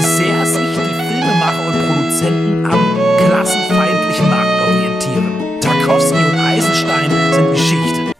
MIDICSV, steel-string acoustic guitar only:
0, 0, Header, 1, 2, 480
1, 0, Start_track
1, 0, Tempo, 487805
1, 1222, Time_signature, 3, 2, 24, 8
1, 7994, End_track
2, 0, Start_track
2, 0, Title_t, "Steel-string acoustic guitar"
2, 0, Program_c, 0, 25
2, 0, Note_on_c, 0, 52, 64
2, 0, Note_on_c, 0, 59, 73
2, 0, Note_on_c, 0, 64, 68
2, 0, Note_on_c, 0, 68, 81
2, 247, Note_off_c, 0, 52, 0
2, 259, Note_on_c, 0, 52, 52
2, 261, Note_off_c, 0, 59, 0
2, 264, Note_off_c, 0, 64, 0
2, 265, Note_on_c, 0, 59, 54
2, 270, Note_off_c, 0, 68, 0
2, 276, Note_on_c, 0, 64, 58
2, 281, Note_on_c, 0, 68, 64
2, 725, Note_off_c, 0, 52, 0
2, 737, Note_on_c, 0, 52, 53
2, 740, Note_off_c, 0, 64, 0
2, 748, Note_off_c, 0, 59, 0
2, 751, Note_off_c, 0, 68, 0
2, 752, Note_on_c, 0, 59, 56
2, 752, Note_on_c, 0, 64, 54
2, 762, Note_on_c, 0, 68, 59
2, 1208, Note_off_c, 0, 52, 0
2, 1220, Note_on_c, 0, 52, 71
2, 1221, Note_off_c, 0, 59, 0
2, 1222, Note_off_c, 0, 64, 0
2, 1225, Note_on_c, 0, 59, 71
2, 1228, Note_off_c, 0, 68, 0
2, 1233, Note_on_c, 0, 64, 69
2, 1240, Note_on_c, 0, 68, 80
2, 1681, Note_off_c, 0, 52, 0
2, 1693, Note_on_c, 0, 52, 56
2, 1697, Note_off_c, 0, 64, 0
2, 1699, Note_off_c, 0, 59, 0
2, 1703, Note_on_c, 0, 59, 62
2, 1705, Note_off_c, 0, 68, 0
2, 1709, Note_on_c, 0, 64, 55
2, 1716, Note_on_c, 0, 68, 65
2, 1917, Note_off_c, 0, 68, 0
2, 1928, Note_off_c, 0, 64, 0
2, 1929, Note_on_c, 0, 68, 52
2, 1937, Note_off_c, 0, 52, 0
2, 1940, Note_off_c, 0, 59, 0
2, 1940, Note_on_c, 0, 64, 44
2, 1952, Note_on_c, 0, 59, 40
2, 2173, Note_off_c, 0, 59, 0
2, 2175, Note_off_c, 0, 68, 0
2, 2176, Note_off_c, 0, 64, 0
2, 2176, Note_on_c, 0, 52, 56
2, 2185, Note_on_c, 0, 59, 64
2, 2188, Note_on_c, 0, 64, 61
2, 2200, Note_on_c, 0, 68, 68
2, 2658, Note_off_c, 0, 52, 0
2, 2664, Note_off_c, 0, 64, 0
2, 2669, Note_on_c, 0, 47, 70
2, 2670, Note_off_c, 0, 68, 0
2, 2674, Note_on_c, 0, 54, 72
2, 2675, Note_off_c, 0, 59, 0
2, 2679, Note_on_c, 0, 57, 73
2, 2683, Note_on_c, 0, 63, 67
2, 2686, Note_on_c, 0, 69, 75
2, 3129, Note_off_c, 0, 54, 0
2, 3141, Note_off_c, 0, 57, 0
2, 3141, Note_on_c, 0, 54, 59
2, 3145, Note_off_c, 0, 47, 0
2, 3149, Note_off_c, 0, 63, 0
2, 3152, Note_on_c, 0, 57, 58
2, 3153, Note_off_c, 0, 69, 0
2, 3160, Note_on_c, 0, 63, 62
2, 3165, Note_on_c, 0, 69, 61
2, 3620, Note_off_c, 0, 54, 0
2, 3626, Note_off_c, 0, 57, 0
2, 3630, Note_off_c, 0, 63, 0
2, 3633, Note_off_c, 0, 69, 0
2, 3633, Note_on_c, 0, 54, 53
2, 3637, Note_on_c, 0, 57, 60
2, 3644, Note_on_c, 0, 63, 61
2, 3656, Note_on_c, 0, 69, 57
2, 3848, Note_off_c, 0, 69, 0
2, 3859, Note_on_c, 0, 69, 46
2, 3864, Note_off_c, 0, 63, 0
2, 3867, Note_off_c, 0, 54, 0
2, 3869, Note_off_c, 0, 57, 0
2, 3876, Note_on_c, 0, 63, 38
2, 3886, Note_on_c, 0, 57, 37
2, 4100, Note_off_c, 0, 69, 0
2, 4108, Note_off_c, 0, 63, 0
2, 4110, Note_off_c, 0, 57, 0
2, 4112, Note_on_c, 0, 47, 62
2, 4113, Note_on_c, 0, 54, 76
2, 4122, Note_on_c, 0, 57, 72
2, 4126, Note_on_c, 0, 63, 80
2, 4127, Note_on_c, 0, 69, 73
2, 4577, Note_off_c, 0, 54, 0
2, 4580, Note_off_c, 0, 57, 0
2, 4585, Note_off_c, 0, 47, 0
2, 4588, Note_on_c, 0, 54, 56
2, 4592, Note_on_c, 0, 57, 53
2, 4593, Note_off_c, 0, 63, 0
2, 4593, Note_off_c, 0, 69, 0
2, 4603, Note_on_c, 0, 63, 59
2, 4609, Note_on_c, 0, 69, 64
2, 5048, Note_off_c, 0, 54, 0
2, 5055, Note_off_c, 0, 57, 0
2, 5060, Note_on_c, 0, 54, 55
2, 5063, Note_off_c, 0, 63, 0
2, 5067, Note_on_c, 0, 57, 64
2, 5074, Note_off_c, 0, 69, 0
2, 5075, Note_on_c, 0, 63, 67
2, 5084, Note_on_c, 0, 69, 67
2, 5295, Note_off_c, 0, 69, 0
2, 5299, Note_off_c, 0, 54, 0
2, 5299, Note_off_c, 0, 63, 0
2, 5303, Note_off_c, 0, 57, 0
2, 5307, Note_on_c, 0, 69, 47
2, 5311, Note_on_c, 0, 63, 43
2, 5327, Note_on_c, 0, 57, 40
2, 5536, Note_on_c, 0, 49, 63
2, 5543, Note_off_c, 0, 69, 0
2, 5545, Note_off_c, 0, 63, 0
2, 5545, Note_on_c, 0, 52, 66
2, 5546, Note_off_c, 0, 57, 0
2, 5550, Note_on_c, 0, 59, 69
2, 5554, Note_on_c, 0, 64, 73
2, 5556, Note_on_c, 0, 68, 76
2, 6014, Note_off_c, 0, 52, 0
2, 6017, Note_off_c, 0, 49, 0
2, 6020, Note_off_c, 0, 59, 0
2, 6026, Note_off_c, 0, 64, 0
2, 6026, Note_on_c, 0, 52, 52
2, 6027, Note_off_c, 0, 68, 0
2, 6032, Note_on_c, 0, 59, 56
2, 6039, Note_on_c, 0, 64, 54
2, 6052, Note_on_c, 0, 68, 60
2, 6496, Note_off_c, 0, 52, 0
2, 6505, Note_off_c, 0, 59, 0
2, 6507, Note_on_c, 0, 52, 55
2, 6508, Note_off_c, 0, 64, 0
2, 6515, Note_off_c, 0, 68, 0
2, 6522, Note_on_c, 0, 59, 57
2, 6526, Note_on_c, 0, 64, 52
2, 6531, Note_on_c, 0, 68, 56
2, 6976, Note_off_c, 0, 52, 0
2, 6978, Note_off_c, 0, 59, 0
2, 6980, Note_on_c, 0, 49, 72
2, 6982, Note_off_c, 0, 64, 0
2, 6984, Note_off_c, 0, 68, 0
2, 6988, Note_on_c, 0, 52, 69
2, 6990, Note_on_c, 0, 59, 78
2, 6994, Note_on_c, 0, 64, 83
2, 6996, Note_on_c, 0, 68, 84
2, 7445, Note_off_c, 0, 52, 0
2, 7452, Note_off_c, 0, 59, 0
2, 7457, Note_on_c, 0, 52, 55
2, 7459, Note_off_c, 0, 49, 0
2, 7464, Note_off_c, 0, 64, 0
2, 7464, Note_on_c, 0, 59, 59
2, 7467, Note_off_c, 0, 68, 0
2, 7476, Note_on_c, 0, 64, 56
2, 7478, Note_on_c, 0, 68, 58
2, 7679, Note_off_c, 0, 68, 0
2, 7691, Note_on_c, 0, 68, 49
2, 7695, Note_off_c, 0, 64, 0
2, 7698, Note_off_c, 0, 52, 0
2, 7701, Note_off_c, 0, 59, 0
2, 7707, Note_on_c, 0, 64, 46
2, 7715, Note_on_c, 0, 59, 41
2, 7928, Note_on_c, 0, 52, 59
2, 7931, Note_off_c, 0, 59, 0
2, 7935, Note_off_c, 0, 64, 0
2, 7935, Note_off_c, 0, 68, 0
2, 7943, Note_on_c, 0, 59, 62
2, 7947, Note_on_c, 0, 64, 63
2, 7955, Note_on_c, 0, 68, 60
2, 7994, Note_off_c, 0, 52, 0
2, 7994, Note_off_c, 0, 59, 0
2, 7994, Note_off_c, 0, 64, 0
2, 7994, Note_off_c, 0, 68, 0
2, 7994, End_track
0, 0, End_of_file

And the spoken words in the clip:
sehr sich die Filmemacher und Produzenten am klassenfeindlichen Markt orientieren. Tarkovsky und Eisenstein sind Geschichte.